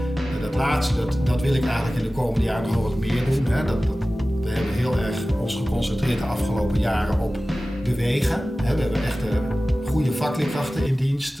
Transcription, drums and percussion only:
0.17 snare loud
0.17 closed hi-hat medium
0.35 snare soft
0.53 kick medium
0.53 closed hi-hat medium
0.90 kick loud
0.90 closed hi-hat medium
1.26 kick loud
1.26 closed hi-hat medium
1.63 snare loud
1.63 closed hi-hat medium
2.00 closed hi-hat medium
2.36 kick loud
2.36 closed hi-hat medium
2.73 closed hi-hat medium
2.92 closed hi-hat soft
3.10 snare loud
3.10 closed hi-hat medium
3.28 snare soft
3.46 kick loud
3.46 closed hi-hat medium
3.83 kick loud
3.83 closed hi-hat medium
4.19 closed hi-hat medium
4.56 snare loud
4.56 closed hi-hat medium
4.93 kick medium
4.93 closed hi-hat medium
5.29 kick loud
5.29 closed hi-hat medium
5.66 closed hi-hat medium
6.03 snare loud
6.03 closed hi-hat medium
6.21 snare soft
6.39 kick medium
6.39 closed hi-hat medium
6.76 kick loud
6.76 closed hi-hat medium
7.12 kick loud
7.12 closed hi-hat medium
7.49 snare loud
7.49 closed hi-hat medium
7.86 closed hi-hat medium
8.22 kick loud
8.22 closed hi-hat medium
8.59 closed hi-hat medium
8.78 closed hi-hat soft
8.95 snare loud
8.95 closed hi-hat medium
9.14 snare soft
9.32 kick loud
9.32 closed hi-hat medium
9.68 kick loud
9.68 closed hi-hat medium
10.05 closed hi-hat medium
10.42 snare loud
10.42 closed hi-hat medium
10.78 kick medium
10.78 closed hi-hat medium

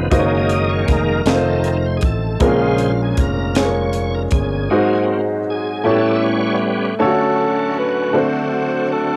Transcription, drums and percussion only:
0.11 kick medium
0.11 closed hi-hat medium
0.49 closed hi-hat soft
0.88 kick medium
0.88 snare soft
0.88 closed hi-hat medium
1.26 snare loud
1.26 closed hi-hat medium
1.64 closed hi-hat medium
2.01 kick medium
2.01 closed hi-hat medium
2.40 kick medium
2.40 closed hi-hat medium
2.78 closed hi-hat soft
3.17 kick medium
3.17 closed hi-hat medium
3.55 snare loud
3.55 closed hi-hat medium
3.93 closed hi-hat medium
4.31 kick medium
4.31 closed hi-hat medium

